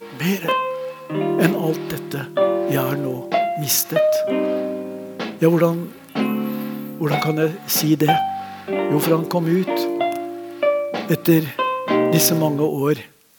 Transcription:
0.00 0.43 A#1 medium
0.00 0.48 G#3 soft
0.00 0.49 D4 soft
0.00 0.49 F4 soft
0.00 0.48 A#4 medium
0.47 2.00 D#2 medium
0.47 2.01 C5 medium
0.47 brush sweep soft
1.10 4.25 D#3 soft
1.14 2.37 G3 soft
1.21 2.40 F4 soft
1.43 brush sweep soft
1.43 snare soft
1.43 hi-hat pedal soft
2.04 muted upright bass stroke soft
2.36 3.89 A#1 medium
2.36 4.26 G3 soft
2.36 3.27 D5 medium
2.36 brush sweep soft
2.41 4.28 F4 soft
3.32 3.96 F5 medium
3.32 brush sweep soft
3.32 snare soft
3.32 hi-hat pedal soft
3.93 5.80 D#5 medium
3.93 muted upright bass stroke soft
4.24 6.10 A1 medium
4.24 6.16 G3 soft
4.24 brush sweep soft
4.30 6.17 C4 soft
4.30 6.18 D#4 soft
5.19 brush sweep soft
5.19 snare soft
5.19 hi-hat pedal soft
6.15 7.70 D2 medium
6.15 8.06 D3 soft
6.15 8.07 A3 soft
6.15 8.08 C4 soft
6.15 brush sweep soft
6.15 snare soft
6.20 8.09 F#4 soft
7.11 8.04 F#5 medium
7.11 brush sweep soft
7.11 snare soft
7.11 hi-hat pedal soft
7.73 8.04 A1 soft
7.73 snare soft
8.06 9.93 G1 medium
8.06 8.78 G5 medium
8.06 brush sweep soft
8.68 11.85 G3 soft
8.73 9.66 D4 soft
8.73 9.67 F4 soft
8.79 9.69 A#4 soft
9.02 brush sweep soft
9.02 snare soft
9.02 hi-hat pedal soft
9.67 11.88 D4 soft
9.67 11.88 F4 soft
9.67 10.00 A#4 soft
9.96 10.88 A#1 medium
9.96 brush sweep soft
10.01 10.58 F5 medium
10.63 11.58 D5 medium
10.92 11.83 A#1 medium
10.92 brush sweep soft
10.92 snare soft
10.92 hi-hat pedal soft
11.59 11.86 C5 medium
11.86 12.68 C2 medium
11.86 12.68 A#3 soft
11.86 12.68 D#4 soft
11.86 12.68 C5 medium
11.86 brush sweep soft
11.86 snare soft
11.91 12.68 G4 medium

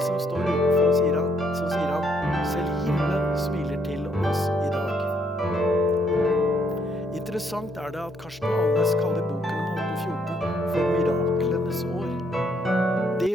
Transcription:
0.00 0.42 C3 soft
0.00 0.44 B3 soft
0.00 0.39 C4 soft
0.00 0.45 D4 soft
0.00 0.47 E4 soft
0.00 0.42 G4 medium
0.00 0.49 B4 medium
0.00 0.77 C5 medium
0.00 0.45 D5 medium
0.00 0.47 E5 medium
0.00 1.70 G5 medium
0.35 2.29 F2 medium
0.35 4.13 A3 soft
0.41 2.26 C4 soft
0.41 4.33 G4 soft
0.46 4.38 A4 medium
0.46 0.98 D5 medium
0.77 1.71 C5 medium
0.77 1.81 E5 medium
1.38 2.97 D5 medium
1.38 2.02 F5 medium
1.71 4.88 C5 medium
1.71 2.32 G5 medium
2.03 2.96 F5 medium
2.03 5.93 A5 medium
2.22 2.85 D2 medium
2.22 2.87 G3 soft
2.27 2.91 C4 soft
2.27 2.93 E4 soft
2.33 4.26 E5 medium
2.33 4.22 G5 medium
2.87 4.20 D2 medium
2.87 5.52 G3 soft
2.92 4.16 C4 soft
2.92 4.24 E4 soft
2.97 4.23 D5 medium
2.97 4.70 F5 medium
4.13 5.51 G2 medium
4.13 5.45 A3 soft
4.18 5.47 C4 soft
4.18 6.07 F4 soft
4.23 4.72 D5 medium
4.23 5.56 G5 medium
4.72 5.37 D5 medium
4.72 6.27 F5 medium
4.88 5.52 C5 medium
4.88 5.72 E5 medium
5.38 5.57 B4 soft
5.38 5.57 D5 medium
5.43 6.21 F2 soft
5.43 6.23 A3 soft
5.48 9.38 C4 soft
5.48 6.20 E4 soft
5.54 6.06 A4 medium
5.54 6.23 C5 medium
6.07 6.28 F4 soft
6.07 6.27 A4 medium
6.13 8.39 C2 soft
6.13 9.08 G3 soft
6.19 8.42 D4 soft
6.19 9.75 E4 soft
6.24 10.15 G4 soft
6.24 8.76 C5 medium
8.41 10.45 A2 medium
8.41 10.74 A4 medium
8.41 8.75 B4 medium
8.41 8.98 D5 medium
8.75 10.45 E3 soft
8.75 12.32 B4 soft
8.75 9.77 C5 medium
8.75 9.76 E5 medium
9.10 10.45 G3 soft
9.44 10.08 C4 soft
9.44 13.27 A5 medium
9.76 11.69 E4 medium
9.76 10.73 C5 medium
9.76 10.25 E5 medium
9.76 10.45 G5 medium
10.10 12.36 C4 soft
10.27 12.31 E5 medium
10.41 12.36 F2 medium
10.41 10.97 D5 medium
10.73 12.35 C3 soft
10.73 12.36 F4 medium
10.73 13.27 A4 medium
10.73 12.35 C5 medium
11.07 12.95 A3 soft
11.39 12.00 B3 soft
11.70 12.35 E4 medium
12.01 13.27 B3 soft
12.32 13.27 B2 medium
12.32 13.27 B4 medium
12.32 12.64 C#5 medium
12.32 12.88 E5 medium
12.65 13.27 F#3 medium
12.65 13.27 C#5 medium
12.65 13.27 D5 medium
12.65 13.27 F#5 medium
12.97 13.27 A3 soft

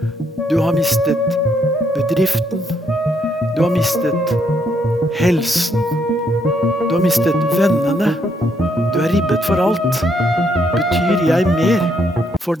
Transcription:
0.02 0.10 A#2 medium
0.20 0.32 D#3 medium
0.37 0.46 A#3 medium
0.37 1.46 C#5 loud
0.55 0.68 A#2 medium
0.73 0.78 D#3 loud
0.91 0.99 A#2 loud
1.09 1.21 A#3 loud
1.27 1.39 F3 medium
1.45 1.53 A#2 medium
1.45 1.75 C5 loud
1.63 1.75 D#3 medium
1.73 1.82 D#5 medium
1.80 1.89 A#3 medium
1.80 2.52 C#5 loud
1.98 2.11 A#2 medium
2.16 2.21 D#3 loud
2.34 2.42 A#2 loud
2.52 2.64 A#3 loud
2.70 2.82 F3 medium
2.87 2.96 A#2 medium
2.87 3.55 D#5 loud
3.05 3.18 D#3 medium
3.23 3.31 A#3 medium
3.41 3.53 A#2 medium
3.59 3.64 D#3 loud
3.59 3.95 C#5 loud
3.77 3.85 A#2 loud
3.95 4.07 A#3 loud
3.95 4.09 C5 loud
4.12 4.25 F3 medium
4.12 4.32 C5 medium
4.30 4.39 A#2 medium
4.30 5.37 A#4 medium
4.48 4.60 D#3 medium
4.66 4.74 A#3 medium
4.84 4.96 A#2 medium
5.02 5.07 D#3 loud
5.20 5.28 A#2 loud
5.37 5.50 A#3 loud
5.55 5.68 F3 medium
5.73 5.81 A#2 medium
5.73 6.41 A#4 loud
5.91 6.03 D#3 medium
6.09 6.17 A#3 medium
6.27 6.39 A#2 medium
6.44 6.49 D#3 loud
6.44 7.12 C#5 loud
6.62 6.71 A#2 loud
6.80 6.93 A#3 loud
6.98 7.10 F3 medium
7.16 7.24 A#2 medium
7.16 8.19 C#5 loud
7.34 7.46 D#3 medium
7.52 7.57 F3 loud
7.70 7.78 A#2 medium
7.87 7.96 C#4 medium
8.05 8.14 D#3 loud
8.23 8.28 G#3 medium
8.41 8.49 A#2 medium
8.59 8.67 F2 medium
8.59 9.98 D#5 loud
8.77 8.89 A#2 medium
8.95 9.03 F3 medium
9.13 9.25 F2 medium
9.30 9.35 A#2 loud
9.48 9.56 F2 loud
9.66 9.78 F3 medium
9.84 9.96 C3 medium
10.02 10.10 F2 medium
10.02 10.57 F5 loud
10.20 10.32 A#2 medium
10.37 10.46 F3 medium
10.55 10.68 F2 medium
10.55 10.73 D#5 loud
10.73 10.78 A#2 loud
10.73 11.23 F5 loud
10.91 10.99 F2 loud
11.09 11.21 F3 medium
11.27 11.39 C3 medium
11.45 11.53 F2 medium
11.45 12.12 D#5 medium
11.62 11.75 A#2 medium
11.80 11.88 F3 medium
11.98 12.10 F2 medium
12.16 12.21 A#2 loud

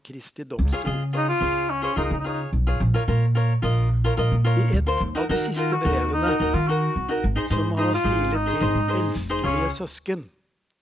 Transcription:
0.59 0.70 C#2 medium
0.72 0.81 F4 medium
0.72 0.81 G#4 medium
0.72 0.81 C#5 medium
0.85 1.31 C#3 medium
0.85 1.02 F4 medium
0.85 1.02 G#4 medium
0.85 1.03 D#5 medium
1.13 1.28 D#4 medium
1.13 1.30 F4 medium
1.13 1.30 G#4 medium
1.13 1.31 C#5 medium
1.29 1.72 F4 medium
1.40 1.85 C#2 medium
1.40 1.66 F4 medium
1.40 1.66 G#4 medium
1.40 1.66 C#5 medium
1.70 1.83 C#4 medium
1.82 1.96 C#4 medium
1.82 1.91 F4 medium
1.82 1.91 G#4 medium
1.82 1.92 C5 medium
1.96 2.08 C#2 medium
1.96 2.04 D#4 medium
1.96 2.13 F4 medium
1.96 2.13 G#4 medium
1.96 2.14 A#4 medium
2.04 2.11 D#4 medium
2.11 2.44 C#3 medium
2.11 2.19 D#4 medium
2.20 2.27 D#4 medium
2.24 2.32 D#4 medium
2.24 2.49 F4 medium
2.24 2.49 G#4 soft
2.24 2.50 C#5 medium
2.33 2.41 D#4 medium
2.53 2.75 B1 medium
2.67 2.80 F4 medium
2.67 2.81 G#4 medium
2.67 2.81 C#5 medium
2.80 2.91 A#1 loud
2.94 3.02 F4 medium
2.94 3.02 A#4 medium
2.94 3.03 C#5 medium
3.08 3.52 A#2 medium
3.08 3.24 F4 medium
3.08 3.25 A#4 medium
3.08 3.25 C#5 medium
3.35 3.52 F4 medium
3.35 3.52 A#4 medium
3.35 3.53 C#5 medium
3.62 4.07 A#1 medium
3.62 3.88 F4 medium
3.62 3.88 A#4 medium
3.62 3.88 D#5 medium
4.04 4.13 F4 medium
4.04 4.13 A#4 medium
4.04 4.13 C#5 medium
4.17 4.29 A#1 medium
4.17 4.34 F4 medium
4.17 4.35 A#4 medium
4.17 4.35 D#5 medium
4.32 4.65 A#2 medium
4.44 4.70 F4 medium
4.44 4.71 A#4 medium
4.44 4.71 C#5 medium
4.73 4.95 D2 medium
4.87 5.01 F4 medium
4.87 5.01 A#4 medium
4.87 5.02 C5 medium
5.00 5.12 D#2 medium
5.15 5.23 D#4 medium
5.15 5.24 F#4 medium
5.15 5.24 A#4 medium
5.29 5.74 D#3 medium
5.29 5.46 D#4 medium
5.29 5.46 F#4 medium
5.29 5.47 A#4 medium
5.56 5.73 D#4 medium
5.56 5.74 F4 medium
5.56 5.74 F#4 medium
5.56 5.74 A#4 medium
5.72 6.12 F#4 medium
5.85 6.29 D#2 medium
5.85 6.10 D#4 medium
5.85 6.10 F#4 medium
5.85 6.10 A#4 medium
6.13 6.55 D#4 medium
6.26 6.34 D#4 medium
6.26 6.35 F#4 medium
6.26 6.36 A#4 medium
6.40 6.51 D#2 medium
6.40 6.57 D#4 medium
6.40 6.57 F#4 medium
6.40 6.58 A#4 medium
6.54 6.87 D#3 medium
6.54 6.69 F4 medium
6.67 6.93 D#4 medium
6.67 7.09 F#4 medium
6.67 6.94 F#4 medium
6.67 6.94 A#4 medium
6.96 7.18 C2 medium
7.08 7.23 D#4 medium
7.08 7.23 F#4 medium
7.08 7.24 A#4 medium
7.24 7.35 G#1 medium
7.36 7.45 D#4 medium
7.36 7.45 G#4 medium
7.36 7.45 C5 medium
7.50 7.95 G#2 medium
7.50 7.67 D#4 medium
7.50 7.68 G#4 medium
7.50 7.68 C5 medium
7.77 7.94 D#4 medium
7.77 7.92 D#4 medium
7.77 7.95 G#4 medium
7.77 7.95 C5 medium
7.95 8.36 F4 medium
8.04 8.50 G#1 medium
8.04 8.30 D#4 medium
8.04 8.30 G#4 medium
8.04 8.31 C5 medium
8.35 9.17 D#4 medium
8.46 8.55 D#4 medium
8.46 8.56 G#4 medium
8.46 8.56 C5 medium
8.60 8.73 G#1 medium
8.60 8.78 D#4 medium
8.60 8.78 G#4 medium
8.60 8.79 C5 medium
8.75 9.08 G#2 medium
8.88 9.14 D#4 medium
8.88 9.14 G#4 medium
8.88 9.14 C5 medium
9.15 9.38 F1 medium
9.30 9.43 D#4 medium
9.30 9.43 G#4 medium
9.30 9.44 C5 medium
9.44 9.70 C#2 medium
9.44 9.70 C#4 medium
9.44 9.70 F4 medium
9.44 9.70 G#4 medium
9.44 9.70 C#5 medium

